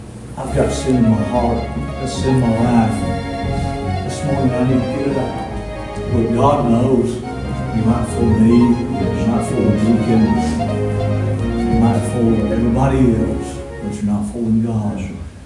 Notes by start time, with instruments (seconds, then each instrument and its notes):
0.49 cello section C#2, double bass section C#2, violin section G#4 F5
0.59 violin section D#5
0.71 viola section C#4 C#5
0.91 cello section C#2, double bass section C#2, violin section A#4 F5
1.03 violin section E5
1.13 viola section C#4 C#5, violin section D#5
1.34 cello section C#2, double bass section C#2, violin section G#4 F5
1.45 violin section F#5
1.55 viola section C#4 C#5, violin section F5
1.76 cello section C#2, double bass section C#2, violin section C#5
1.88 violin section D#5
1.96 viola section C#4 C#5, violin section F5
2.16 double bass section F1, cello section F2, viola section C#4 C#5, violin section A#4 A#5
2.29 violin section G#5
2.39 viola section C#4 C#5, violin section F#5
2.60 double bass section F1, cello section F2, violin section G#4 F5
2.82 viola section C#4 C#5
3.02 double bass section F1, cello section F2, violin section A#4
3.23 viola section C#4 C#5
3.44 double bass section F1, cello section F2, violin section G#4
3.64 viola section C#4 C#5
3.84 double bass section F#1, cello section F#2, violin section F#4 F#5
3.95 violin section F5
4.06 viola section D#4 C#5
4.26 double bass section F#1, cello section F#2, violin section A#4 F#5
4.37 violin section F5
4.47 viola section D#4 C#5, violin section D#5
4.68 double bass section G1, cello section G2, viola section E4 C#5, violin section C5 E5
4.80 violin section G5
4.88 viola section E4 C#5, violin section G#5
5.09 double bass section G1, cello section G2, violin section A#4 A#5
5.20 violin section G5
5.29 viola section E4 C#5
5.52 double bass section G#1, cello section G#2, violin section G#4 D#5
5.73 viola section D#4 C#5
5.94 double bass section G#1, cello section G#2, viola section G#4
6.05 viola section F#4
6.37 double bass section G#1, cello section G#2, viola section G#4
6.49 viola section F#4
6.58 viola section F4
6.80 double bass section G#1, cello section G#2, viola section F#4
6.91 viola section G#4
7.01 viola section F#4
7.23 double bass section C2, cello section C3, viola section C4 A#4, violin section F#5
7.36 violin section F5
7.44 viola section D#4 C5
7.65 viola section C4 A#4, violin section F#5
7.78 violin section F5
7.87 viola section D#4 C5, violin section D#5
8.08 double bass section F1, cello section F2, viola section G#3 G#4, violin section A#4 F5
8.21 violin section G#5
8.30 viola section C4 F4, violin section A#5
8.51 viola section G#3 G#4, violin section G#4 C6
8.62 violin section A#5
8.71 viola section C4 F4, violin section G#5
8.92 double bass section A#1, cello section A#2, viola section A#3 G#4, violin section A#4 F5
9.02 violin section D#5
9.14 viola section C#4 A#4
9.34 viola section A#3 G#4, violin section C#5 F5
9.45 violin section D#5
9.55 viola section C#4 A#4, violin section C#5
9.74 cello section D#2, double bass section D#2, viola section D#4 F#4, violin section C5 D#5
9.86 violin section F5
9.96 viola section C#4 D#4, violin section F#5
10.16 viola section D#4 F#4, violin section A#4 G#5
10.27 violin section A#5
10.37 viola section C#4 D#4, violin section F#5
10.59 double bass section G#1, cello section G#2, viola section C4 G#4, violin section C5 F5
10.68 violin section D#5
10.99 viola section F#4, violin section F5
11.10 violin section D#5
11.20 violin section C#5
11.40 double bass section A#1, cello section A#2, viola section C#4 F4, violin section A#4 D#5
11.51 violin section F5
11.61 violin section F#5
11.83 double bass section G#1, cello section G#2, viola section C4 F#4, violin section F5
11.95 violin section D#5
12.25 double bass section C#2, cello section C#3, viola section C#4 F4, violin section G#4 D#5
12.70 viola section C#4 F4, violin section A#4 C#5
12.84 violin section G#4
13.15 violin section A#4
13.27 violin section G#4
13.37 violin section F#4
13.59 violin section G#4
13.71 violin section A#4
13.80 violin section G#4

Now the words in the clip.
I've got sin in my heart, I've got sin in my life. This morning I need to get it out. But God knows, you might fool me, Yes. you might fool the deacon, you might fool everybody else, but you're not fooling God.